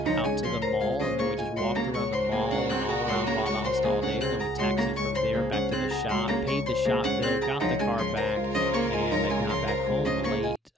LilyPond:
<<
  \new Staff \with { instrumentName = "Violin" } { \time 4/4 \key ges \lydian \tempo 4 = 159 bes''8 aes''8 c'''8 bes''8 f''8 ees''8 des'''8 aes''8 | c'''8 bes''8 des'''8 c'''8 aes''8 ges''8 ges'''8 bes''8 | c'''8 bes''8 des'''8 c'''8 aes''8 ges''8 ges'''8 bes''8 | c'''8 bes''8 des'''8 c'''8 r8 ges''8 ges'''8 bes''8 |
c'''8 bes''8 des'''8 c'''8 r8 ges''8 ges'''8 bes''8 | bes''8 aes''8 c'''8 bes''8 r8 ees''8 des'''8 aes''8 | bes''8 aes''8 c'''8 bes''8 r8 ees''8 des'''8 aes''8 | }
  \new Staff \with { instrumentName = "Vibraphone" } { \time 4/4 \key ges \lydian des''8 aes'8 des''8 c''8 aes'8 c''8 aes'8 ees''8 | des''8 aes'8 des''8 c''8 aes'8 c''8 aes'8 ges''8 | des''8 aes'8 des''8 c''8 aes'8 c''8 aes'8 ges''8 | des''8 aes'8 des''8 c''8 aes'8 c''8 aes'8 ges''8 |
des''8 aes'8 des''8 c''8 aes'8 c''8 aes'8 ges''8 | des''8 aes'8 des''8 c''8 aes'8 c''8 aes'8 ees''8 | des''8 aes'8 des''8 c''8 aes'8 c''8 aes'8 ees''8 | }
  \new Staff \with { instrumentName = "String section" } { \time 4/4 \key ges \lydian r1 | <ges' bes'>1~ | <ges' bes'>2.~ <ges' bes'>8 r8 | r1 |
r1 | <f' bes'>1~ | <f' bes'>2.~ <f' bes'>8 r8 | }
  \new Staff \with { instrumentName = "Grand piano" } { \time 4/4 \key ges \lydian ees'8 des'8 r8 bes'8 f'8 des'8 r8 f'8 | ges'8 des'8 r8 c''8 aes'8 des'8 r8 aes'8 | ges'8 des'8 r8 c''8 aes'8 des'8 r8 aes'8 | ges'8 des'8 r8 c''8 aes'8 des'8 r8 aes'8 |
ges'8 des'8 r8 c''8 aes'8 des'8 r8 aes'8 | ees'8 des'8 r8 bes'8 f'8 des'8 r8 f'8 | ees'8 des'8 r8 bes'8 f'8 des'8 r8 f'8 | }
  \new Staff \with { instrumentName = "Cello" } { \clef bass \time 4/4 \key ges \lydian f8 aes8 f8 r8 aes8 f8 bes8 r8 | aes8 bes8 aes8 r8 bes8 aes8 c'8 r8 | aes8 bes8 aes8 r8 bes8 aes8 c'8 r8 | aes8 bes8 aes8 r8 bes8 aes8 c'8 r8 |
aes8 bes8 aes8 r8 bes8 aes8 c'8 r8 | f8 aes8 f8 r8 aes8 f8 bes8 r8 | f8 aes8 f8 r8 aes8 f8 bes8 r8 | }
  \new Staff \with { instrumentName = "Double bass" } { \clef bass \time 4/4 \key ges \lydian des,1 | des,1~ | des,1~ | des,1~ |
des,1 | des,1~ | des,1 | }
>>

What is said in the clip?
out to the mall. And then we just walked around the mall and all around Valdosta all day. And then we taxied from there back to the shop, paid the shop bill, got the car back, and I got back home late.